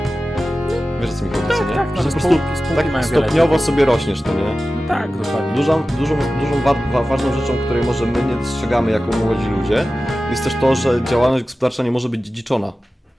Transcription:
Already playing: G#2 C4 D#4 F4 G#4
0.05 E1, cajon bass, tambourine
0.35 F1 G#3 C4 F4 G4, cajon bass, tambourine
0.40 F4
0.45 G#4
0.70 tambourine
1.02 G#1, cajon slap
1.31 G#1 G#2 G#3 C4 D#4 F#4 C5, cajon slap, tambourine
1.37 C4 D#4 F#4
1.67 cajon slap
1.99 E1 C#4 F4, cajon bass, tambourine
2.03 G#4
2.29 F1 C#4 F4, cajon bass, tambourine
2.33 G#4
2.64 cajon slap, tambourine
2.95 G#1, cajon slap
3.27 C#4 F4, cajon slap, tambourine
3.31 C#4 F4 G#4
3.62 cajon slap
3.93 D2, cajon bass, tambourine
4.25 D#2 D#3 A#3 D#4 F4 G4, cajon bass, tambourine
4.29 A#4
4.58 tambourine
4.90 G2, cajon slap
5.22 A#3 D#4 G4 A#4, cajon slap, tambourine
5.57 cajon slap
5.72 cajon bass
5.88 A1 C#4 F4 G#4, cajon bass, tambourine
6.05 cajon slap
6.19 A#1 A#2 A#3 C4 C#4 F4 A#4, cajon bass, tambourine
6.27 C#4
6.52 cajon slap, tambourine
6.85 C#2, cajon slap
7.16 C#4 F4 G#4, cajon slap, tambourine
7.20 C5
7.26 C#5
7.51 cajon slap
7.82 C2, cajon bass, tambourine
8.14 C#2 C#3 G#3 C#4 F4 G#4, cajon bass, tambourine
8.47 cajon slap, tambourine
8.78 F2, cajon slap
9.10 A#1 A#2 C#3 F3 G#3 A#3 D4 F4 A#4, cajon slap, tambourine
9.15 G4
9.45 cajon slap
9.76 D2, cajon bass, tambourine
9.80 D#4 G#4
10.06 D#2 D#3 G#3 A#3 D#4 G#4, cajon bass, tambourine
10.41 cajon slap, tambourine
10.73 F2, cajon slap
11.04 D#2 D#3 G3 A#3 D#4, cajon slap, tambourine
11.08 G4

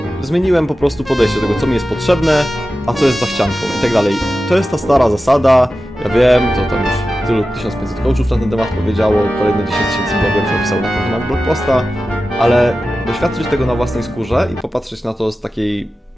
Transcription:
0.02 F2 D#3 F3 G#3 A#3 G4
0.06 A#3 D#4 G#4
0.28 muted upright bass stroke
0.42 D2 F3 A#3 D#4 G#4
0.80 C2 F3 A#3 D#4 G#4
0.93 G#1
1.06 F1 C5
1.17 G#1 D#3 F3 G#3 A#3 D#4 G4 G#4
1.42 G#3 C#4 D4 F#4 A#4
1.55 A#1 A#2 G#3 D4 F#4
1.60 A#4
1.93 B1 A#2 G#3 D4 F#4
2.22 A#4
2.31 A#1 A#2 G#3 D4 F#4
2.54 D3 G#3 A#3 F#4
2.69 C#2 A#2 G#3 D4 F#4
2.93 G3 D4 D#4 F4 A#4 C#5
3.07 D#2 D#3 G3 D4 F4
3.30 D#3 G3 D4 F4, muted upright bass stroke
3.45 G2 D#3 G3 D4 F4 A#4
3.68 G3 C4 C#4 E4 A#4
3.82 C3 A#3 C#4 E4
4.10 A#4
4.20 G2 C3 G3 A#3 C4 C#4 E4 C5
4.57 F2 D#3 F3 G#3 A#3 D#4 G4 G#4
4.62 A#4
4.82 G#3 C4 D#4 G4 A#4
4.95 D#2 F3 D#4 G#4 A#4
5.33 F2 A#3 D4 G#4 B4
5.70 D2 A#3 D4 G#4 B4
5.95 F3 A#3 D4 A4
6.08 A#1 A#2 A3 D4 F4 A4 A#4 F5
6.32 A#3 D4 F4 G4 A#4 D5 G5
6.46 F1 A#2 A3 D4 F4
6.69 F3 A3 A#3 D4 F4 A4 A#4 F5
6.83 G1 A#2 D3 F3 A3 D4 F4 A#4 D5 A5
6.88 F4
7.08 D#4 G4 A4 C5 G5
7.21 A1 A#2 A3 D4 F4 A4 A#4 F5
7.41 E5
7.46 A3 D4 F4 A4 A#4 F5
7.58 A#1 A#2 F3 G#3 B3 D4 F4 G#4 D5
7.95 B1 A#2 G#3 B3 D4
8.34 G#2 A#2 G#3 B3 D4
8.57 G#3 B3 D4 A#4, muted upright bass stroke
8.71 F2 A#2 G#3 B3 D4
8.96 D#3 A#3 D4 G4
9.08 D#2 D#3 G3 A#3 D4 D#4 G4 A#4 D5 G5
9.45 F2 D#3 G3 A#3 D4
9.70 D3 G3 A#3 G4 D5 D#5 A#5
9.83 G2 D#3 G3 A#3 D4
9.95 D#2
10.06 D2 A#2 D3 D#3 A3 A#3 D4 G4 D5 D#5 A5
10.21 A2 D#3 G3 A#3 D4
10.43 C3 D#3 F#3 G#3 C4 D4 F#4 G#4 C5 D#5 G#5
10.58 G#2 F#3 C4 D4
10.80 C4 D#4 F#4 G#4 C5 F#5
10.95 F2 G#2 F#3 C4 D4
11.16 C4 D#4 F#4 G#4 C5 F#5
11.29 C4 D#4 F#4 G#4 C5 F#5
11.33 D#2 G#2 F#3 C4 D4
11.58 F#3 C4 D4 G#4
11.70 G#1 G#2 F#3 C4 D4
11.94 G3 A#3 F4 A4
12.04 G1 G3 A#3 D4 F4 A4 A#4 F5
12.10 A#3 F4 A4
12.28 A#3 D4 F4 G4 A#4 D5 G5, muted upright bass stroke
12.45 F1 G3 A#3 F4 A4
12.66 A#3 D4 F4 A4 A#4 F5
12.80 A#1 D3 F3 G3 A3 A#3 F4 A#4 D5 A5
12.84 F4 A4
13.04 G3 A#3 D4 F4 G4 A4 A#4 D5 G5, muted upright bass stroke
13.17 A1 G3 A#3 D4 F4 A4 A#4 F5
13.21 A4
13.42 D#3 A#3 C4 D4 F4 A4 A#4 F5
13.56 C2 C3 D#3 G3 A#3 D4 D#4 G4 D5
13.93 D2 C3 D#3 A#3 D4
14.18 muted upright bass stroke
14.30 F2 D#3 A3 D4
14.55 D#3 A3 D4 G4

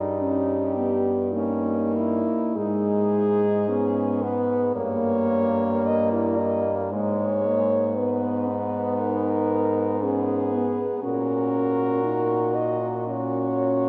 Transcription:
Already playing: G2 D#4
0.21 C#4 G4
0.77 B3
1.33 A#3 C#4 D#4
1.96 E4
2.55 G#2 G#3 D#4 G#4
3.69 B3 C#4
4.22 B3 B4
4.75 G2 A#3 C#5
5.87 D#5
6.12 E4
6.38 D#5
6.92 G#2 G#3 C#5
7.45 A#3
7.95 B3 B4
8.48 D#4
8.99 A#4
10.02 B3 C#4 G#4
10.54 B3
11.03 A#2 C#4 F#4 A#4
12.04 D#4
12.55 D#5
13.07 C#4 F#4 C#5

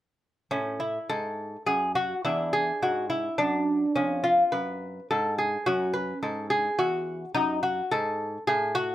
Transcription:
0.51 A2 C#4
0.80 E4
1.09 G#2 A4
1.66 F#2 G#4
1.95 F#4
2.25 E2 D4 E4
2.53 G#4
2.82 G#2 F#4
3.10 E4
3.38 F#2 D4
3.96 F2 C#4
4.24 F4
4.52 F#2 B4
5.11 G#2 A4
5.38 G#4
5.66 F#2 C#4 F#4
5.94 B4
6.23 G#2 A4
6.50 G#4
6.79 E2 F#4
7.35 F#2 D#4
7.63 F#4
7.91 G#2 A4
8.47 A2 G#4
8.75 F#4

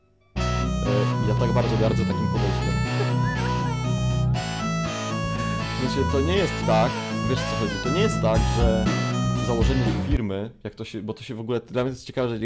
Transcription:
0.36 B1 B2 D#3 F#3 B3
0.40 E5
0.61 B2 D#3 F#3
0.65 D#5
0.85 B2 D#3 F#3 B3 C#5
1.11 B2 D#3 F#3 B4
1.23 B1
1.37 B2 D#3 F#3 B4
1.60 B1 B2 D#3 F#3 B3 G#4
1.87 B2 D#3 F#3 A4
1.98 F#2
2.11 B2 D#3 F#3 B4
2.35 B1 B2 D#3 F#3 B3 G#4
2.61 B2 D#3 F#3 A4
2.85 B2 D#3 F#3 B3
3.11 B2 D#3 F#3 B4
3.23 B1
3.35 B2 D#3 F#3 B3 B4
3.59 B1 B2 D#3 F#3
3.74 A4
3.84 B2 D#3 F#3 D#5
3.97 B1
4.10 B2 D#3 F#3
4.34 A1 A2 E3 A3 F#5
4.61 A2 E3 E5
4.84 A2 E3 A3 D#5
5.10 A2 E3 C#5
5.23 A1
5.34 A2 E3 C#5
5.58 A1 A2 E3 A3 A4
5.85 A2 E3 B4
5.98 E2
6.11 A2 E3 C#5
6.35 A1 A2 E3 A3 A4
6.60 A2 E3 B4
6.85 A2 E3 A3
6.99 A4
7.10 A2 E3 C#5
7.24 A1
7.36 A2 E3 A3 C#5
7.60 A1 A2 E3
7.85 A2 E3 E5
7.98 A#1
8.11 A2 E3
8.34 B1 B2 F#3 B3 G#5, kick, open hi-hat
8.61 B2 F#3 F#5, kick
8.85 B2 F#3 B3 E5, snare, open hi-hat
9.11 B2 F#3 D#5
9.24 B1
9.35 B2 F#3 D#5, open hi-hat
9.61 B1 B2 F#3 B3, kick
9.86 B2 F#3, snare, open hi-hat
9.98 F#2
10.11 B2 F#3, kick

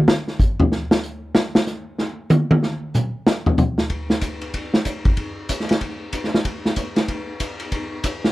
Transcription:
0.08 snare
0.28 snare
0.40 kick, hi-hat pedal
0.60 floor tom
0.72 snare
0.91 snare
1.03 hi-hat pedal
1.35 snare
1.55 snare
1.66 snare, hi-hat pedal
1.98 snare
2.30 hi-hat pedal, high tom
2.51 high tom
2.63 snare
2.94 hi-hat pedal, mid tom
3.27 snare
3.46 floor tom
3.58 floor tom, hi-hat pedal
3.78 snare
3.90 kick, ride
4.10 snare
4.21 kick, hi-hat pedal, ride
4.41 ride
4.54 kick, ride
4.74 snare
4.85 kick, hi-hat pedal, ride
5.05 kick, ride
5.17 kick, ride
5.49 kick, hi-hat pedal, ride
5.60 snare
5.69 snare, ride
5.81 kick, ride
6.13 kick, hi-hat pedal, ride
6.24 snare
6.34 snare
6.45 kick, ride
6.65 snare
6.76 kick, hi-hat pedal, ride
6.96 snare, ride
7.08 kick, ride
7.40 kick, hi-hat pedal, ride
7.60 ride
7.72 kick, ride
8.04 kick, hi-hat pedal, ride
8.24 snare

